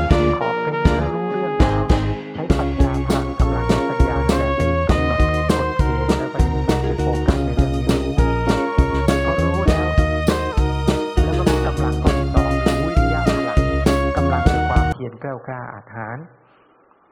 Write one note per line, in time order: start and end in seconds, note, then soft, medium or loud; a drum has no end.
0.00 1.28 F3 medium
0.00 2.46 G#4 medium
0.00 0.11 F5 loud
0.10 0.31 D2 loud
0.10 0.32 D3 loud
0.10 0.31 A#3 loud
0.10 1.30 A#3 medium
0.10 0.31 D4 loud
0.10 0.32 D4 loud
0.10 0.31 F4 loud
0.10 0.32 F4 loud
0.10 0.32 G#4 loud
0.10 0.30 D5 loud
0.10 0.39 D5 loud
0.10 0.32 D5 loud
0.10 0.30 A#5 loud
0.10 kick loud
0.10 snare loud
0.10 crash medium
0.41 0.68 A#4 loud
0.72 0.99 A#4 medium
0.85 1.06 D2 loud
0.85 1.05 A#3 medium
0.85 1.06 D4 loud
0.85 1.07 D4 loud
0.85 1.06 F4 loud
0.85 1.06 G#4 loud
0.85 1.06 D5 loud
0.85 1.06 F5 loud
0.85 1.06 A#5 loud
0.85 kick loud
0.85 snare loud
1.01 2.16 G#4 medium
1.30 2.49 D#3 medium
1.30 2.49 G#3 medium
1.30 2.49 C4 medium
1.59 1.80 G#1 loud
1.59 1.76 D#3 loud
1.59 1.80 C4 loud
1.59 1.81 C4 medium
1.59 1.76 C4 loud
1.59 1.80 D#4 medium
1.59 1.81 D#4 loud
1.59 1.81 G#4 loud
1.59 1.76 G#4 loud
1.59 1.81 G#4 loud
1.59 1.81 C5 medium
1.59 1.81 D#5 loud
1.59 kick loud
1.59 snare loud
1.89 2.10 G#1 loud
1.89 2.05 D#3 medium
1.89 2.05 C4 loud
1.89 2.11 C4 loud
1.89 2.10 D#4 loud
1.89 2.10 G#4 loud
1.89 2.05 G#4 loud
1.89 2.10 G#4 loud
1.89 2.11 C5 loud
1.89 2.10 D#5 loud
1.89 kick loud
1.89 snare loud
1.89 crash medium
2.50 2.75 C#2 medium
2.50 2.77 C#4 loud
2.50 2.71 F4 loud
2.50 2.71 G#4 loud
2.50 4.86 C#5 medium
2.50 2.71 F5 loud
2.50 4.86 C#6 medium
2.50 kick loud
2.50 snare loud
2.50 crash medium
2.50 tambourine medium
2.79 3.30 C2 medium
2.79 3.00 C#4 medium
2.79 3.01 F4 medium
2.79 3.01 G#4 medium
2.79 3.01 G#5 medium
2.79 kick medium
2.79 closed hi-hat medium
2.94 closed hi-hat medium
3.09 3.31 C#4 medium
3.09 3.31 F4 medium
3.09 3.31 G#4 medium
3.09 3.31 F5 medium
3.09 snare loud
3.09 closed hi-hat medium
3.09 tambourine medium
3.39 3.77 A#1 medium
3.39 3.61 C#4 medium
3.39 3.61 F4 medium
3.39 3.62 G#4 medium
3.39 4.27 A#4 medium
3.39 3.62 F5 medium
3.39 kick medium
3.39 closed hi-hat medium
3.69 3.91 C#4 medium
3.69 3.91 F4 medium
3.69 3.91 G#4 medium
3.69 3.91 F5 medium
3.69 snare loud
3.69 closed hi-hat medium
3.69 tambourine medium
3.99 4.12 C2 medium
3.99 4.21 C#4 medium
3.99 4.21 F4 medium
3.99 4.21 G#4 medium
3.99 4.21 F5 medium
3.99 kick medium
3.99 closed hi-hat medium
4.16 4.52 C#2 medium
4.29 4.50 C#4 medium
4.29 4.50 F4 medium
4.29 4.51 G#4 medium
4.29 4.86 C#5 medium
4.29 4.51 F5 loud
4.29 snare loud
4.29 closed hi-hat medium
4.29 tambourine medium
4.57 4.84 E2 medium
4.57 4.80 C#4 medium
4.57 4.80 F4 medium
4.57 4.80 G#4 medium
4.57 4.80 F5 medium
4.57 closed hi-hat medium
4.88 5.14 D#2 loud
4.88 5.75 D#3 medium
4.88 5.10 D#4 medium
4.88 5.10 F#4 medium
4.88 5.10 A#4 medium
4.88 6.07 C5 medium
4.88 5.51 D#5 loud
4.88 5.11 F#5 loud
4.88 6.07 C6 medium
4.88 kick loud
4.88 snare loud
4.88 closed hi-hat medium
4.88 tambourine medium
5.19 5.69 D#2 medium
5.19 5.40 D#4 medium
5.19 5.40 F#4 medium
5.19 5.40 A#4 medium
5.19 5.40 F#5 medium
5.19 kick medium
5.19 closed hi-hat medium
5.34 closed hi-hat medium
5.49 5.70 D#4 medium
5.49 5.70 F#4 medium
5.49 5.71 A#4 medium
5.49 5.81 C5 medium
5.49 5.71 F#5 medium
5.49 snare loud
5.49 closed hi-hat medium
5.49 tambourine medium
5.79 6.16 C#2 medium
5.79 6.01 D#4 medium
5.79 6.01 F#4 medium
5.79 6.39 A#4 medium
5.79 6.01 A#4 medium
5.79 6.01 F#5 medium
5.79 kick medium
5.79 closed hi-hat medium
6.08 6.30 D#4 medium
6.08 6.30 F#4 medium
6.08 7.26 A#4 medium
6.08 6.30 A#4 medium
6.08 6.30 D#5 loud
6.08 7.27 A#5 medium
6.08 snare loud
6.08 closed hi-hat medium
6.08 tambourine medium
6.38 6.52 D#2 medium
6.38 6.68 C4 medium
6.38 6.60 D#4 medium
6.38 6.67 D#4 medium
6.38 6.60 F#4 medium
6.38 6.60 A#4 medium
6.38 6.60 F#5 medium
6.38 kick medium
6.38 closed hi-hat medium
6.54 6.66 C#2 medium
6.68 6.93 C2 medium
6.68 6.89 D#4 loud
6.68 6.83 D#4 medium
6.68 6.90 F#4 loud
6.68 6.83 F#4 medium
6.68 6.90 A#4 medium
6.68 6.90 F#5 loud
6.68 snare loud
6.68 closed hi-hat medium
6.68 tambourine medium
6.83 6.98 F4 medium
6.83 6.98 G#4 medium
6.98 7.23 D2 medium
6.98 7.20 D#4 medium
6.98 7.12 F#4 medium
6.98 7.20 F#4 medium
6.98 7.12 A#4 medium
6.98 7.20 A#4 medium
6.98 7.21 F#5 loud
6.98 closed hi-hat medium
7.13 7.42 D#4 medium
7.13 7.42 F#4 medium
7.13 closed hi-hat medium
7.28 7.53 C#2 medium
7.28 7.50 C#4 loud
7.28 7.50 F4 loud
7.28 7.50 G#4 loud
7.28 8.46 D#5 medium
7.28 7.50 F5 loud
7.28 8.46 D#6 medium
7.28 kick loud
7.28 snare loud
7.28 closed hi-hat medium
7.28 tambourine medium
7.57 8.08 C2 medium
7.57 7.79 C#4 medium
7.57 7.79 F4 medium
7.57 7.79 G#4 medium
7.57 7.79 F5 medium
7.57 kick medium
7.57 closed hi-hat medium
7.73 closed hi-hat medium
7.86 8.09 C#4 medium
7.86 8.09 F4 medium
7.86 8.09 G#4 medium
7.86 8.09 A#4 loud
7.86 snare loud
7.86 closed hi-hat medium
7.86 tambourine medium
8.17 8.55 A#1 medium
8.17 8.39 C#4 medium
8.17 8.39 F4 medium
8.17 8.39 G#4 medium
8.17 9.04 A#4 medium
8.17 8.39 G#5 medium
8.17 kick medium
8.17 closed hi-hat medium
8.47 8.69 C#4 medium
8.47 8.69 F4 medium
8.47 8.69 G#4 medium
8.47 9.65 C#5 medium
8.47 8.69 F5 loud
8.47 9.65 C#6 medium
8.47 snare loud
8.47 closed hi-hat medium
8.47 tambourine medium
8.77 8.91 C2 medium
8.77 8.99 C#4 medium
8.77 8.99 F4 medium
8.77 8.99 G#4 medium
8.77 8.99 D#5 medium
8.77 kick medium
8.77 closed hi-hat medium
8.93 9.30 C#2 medium
8.93 snare soft
9.08 9.29 C#4 medium
9.08 9.29 F4 medium
9.08 9.30 G#4 medium
9.08 9.64 C#5 loud
9.08 9.29 F5 loud
9.08 snare loud
9.08 closed hi-hat medium
9.08 tambourine medium
9.37 9.63 E2 medium
9.37 9.58 C#4 medium
9.37 9.59 F4 medium
9.37 9.59 G#4 medium
9.37 9.59 D#5 medium
9.37 closed hi-hat medium
9.54 closed hi-hat medium
9.66 9.92 D#2 loud
9.66 10.53 D#3 medium
9.66 9.88 D#4 loud
9.66 9.88 F#4 medium
9.66 9.88 A#4 loud
9.66 12.02 D#5 medium
9.66 10.30 D#5 loud
9.66 9.89 F#5 loud
9.66 12.02 D#6 medium
9.66 kick medium
9.66 snare loud
9.66 closed hi-hat medium
9.66 tambourine medium
9.98 10.47 D#2 medium
9.98 10.19 D#4 medium
9.98 10.19 F#4 medium
9.98 10.19 A#4 medium
9.98 10.19 F5 medium
9.98 kick medium
9.98 closed hi-hat medium
10.27 10.48 D#4 medium
10.27 10.49 F#4 medium
10.27 10.49 A#4 medium
10.27 10.54 C5 medium
10.27 10.49 F#5 medium
10.27 snare loud
10.27 closed hi-hat medium
10.27 tambourine medium
10.52 10.62 A4 medium
10.57 10.94 C#2 medium
10.57 10.78 D#4 medium
10.57 10.78 F#4 medium
10.57 10.78 A#4 medium
10.57 11.19 A#4 medium
10.57 10.79 F#5 medium
10.57 kick medium
10.57 closed hi-hat medium
10.87 11.09 D#4 medium
10.87 11.09 F#4 medium
10.87 11.09 A#4 medium
10.87 11.09 D#5 loud
10.87 snare loud
10.87 closed hi-hat medium
10.87 tambourine medium
11.17 11.30 D#2 medium
11.17 11.30 D#3 medium
11.17 11.30 A#3 medium
11.17 11.39 D#4 medium
11.17 11.32 D#4 medium
11.17 11.31 F#4 medium
11.17 11.39 F#4 medium
11.17 11.30 F#4 medium
11.17 11.39 A#4 medium
11.17 11.39 F5 medium
11.17 kick medium
11.17 closed hi-hat medium
11.32 11.45 C#2 medium
11.32 11.46 F4 medium
11.32 11.46 G#4 medium
11.32 snare soft
11.46 11.72 C2 medium
11.46 11.90 D#3 medium
11.46 11.90 A#3 medium
11.46 11.68 D#4 loud
11.46 11.68 F#4 loud
11.46 11.90 F#4 loud
11.46 11.61 F#4 medium
11.46 11.68 A#4 loud
11.46 11.61 A#4 medium
11.46 11.68 G#5 loud
11.46 snare loud
11.46 closed hi-hat medium
11.46 tambourine medium
11.62 12.05 D#4 medium
11.62 12.05 F#4 medium
11.76 12.02 D2 medium
11.76 11.98 D#4 medium
11.76 11.98 F#4 medium
11.76 11.98 A#4 medium
11.76 11.98 F#5 medium
11.76 closed hi-hat medium
11.92 closed hi-hat medium
12.05 12.31 C#2 loud
12.05 12.35 C#4 medium
12.05 12.27 F4 medium
12.05 12.27 G#4 medium
12.05 12.21 C#5 medium
12.05 13.82 F5 medium
12.05 12.27 F5 loud
12.05 13.81 F6 medium
12.05 kick loud
12.05 snare loud
12.05 closed hi-hat medium
12.05 tambourine medium
12.36 12.86 C2 medium
12.36 12.57 C#4 medium
12.36 12.58 F4 medium
12.36 12.58 G#4 medium
12.36 12.97 D#5 medium
12.36 12.58 F5 medium
12.36 kick medium
12.36 closed hi-hat medium
12.51 closed hi-hat medium
12.66 12.87 C#4 medium
12.66 12.87 F4 medium
12.66 12.87 G#4 medium
12.66 12.88 F5 medium
12.66 snare loud
12.66 closed hi-hat medium
12.66 tambourine medium
12.95 13.34 A#1 loud
12.95 13.18 C#4 medium
12.95 13.18 F4 medium
12.95 13.18 G#4 medium
12.95 13.27 F5 medium
12.95 13.18 F5 medium
12.95 kick medium
12.95 closed hi-hat medium
13.25 13.47 C#4 medium
13.25 13.48 F4 medium
13.25 13.48 G#4 medium
13.25 13.86 D#5 loud
13.25 13.48 F5 loud
13.25 snare loud
13.25 closed hi-hat medium
13.25 tambourine medium
13.57 13.69 C2 medium
13.57 13.78 C#4 medium
13.57 13.78 F4 medium
13.57 13.78 G#4 medium
13.57 13.78 A#4 medium
13.57 kick medium
13.57 closed hi-hat medium
13.72 14.09 C#2 medium
13.86 14.08 C#4 medium
13.86 14.08 F4 medium
13.86 14.08 G#4 medium
13.86 14.45 C#5 medium
13.86 14.28 C#5 medium
13.86 14.08 F5 loud
13.86 14.45 C#6 medium
13.86 snare loud
13.86 closed hi-hat loud
13.86 tambourine medium
14.16 14.41 E2 medium
14.16 14.37 C#4 medium
14.16 14.37 F4 medium
14.16 14.37 G#4 medium
14.16 14.37 F5 medium
14.16 closed hi-hat medium
14.31 14.48 F5 medium
14.45 14.71 D#2 loud
14.45 14.92 D#3 medium
14.45 14.67 D#4 loud
14.45 14.67 F#4 medium
14.45 14.67 A#4 medium
14.45 14.92 A#4 medium
14.45 14.67 F#5 loud
14.45 14.92 F#5 loud
14.45 14.92 A#5 medium
14.45 kick loud
14.45 snare loud
14.45 closed hi-hat medium
14.45 tambourine medium
14.75 14.92 D#2 medium
14.75 14.92 D#4 medium
14.75 14.92 F#4 medium
14.75 14.92 A#4 medium
14.75 14.92 F5 medium
14.75 kick medium
14.75 closed hi-hat medium